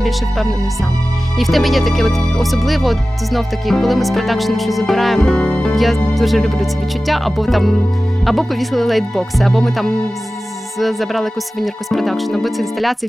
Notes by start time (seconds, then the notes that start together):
Already playing: G1 G3 B3 B4 F#5 A5 B5
0.80 E1 G#4 E5 D6
1.49 E3 B3
1.55 D4 G#4
2.97 A1 A4 G5 C6
3.70 G3 C4
3.76 E4
4.16 A3 A4
4.89 G3 G4
5.17 D2 D3 D5 F#5
5.22 A3 C4
5.27 F#3 F#4
5.65 A3 A4
7.46 F#2 B3 A4 F#5 A5 B5
7.52 F#4 A4
8.22 A2
9.34 B2
11.90 A3 D4 D5 F5
11.96 F4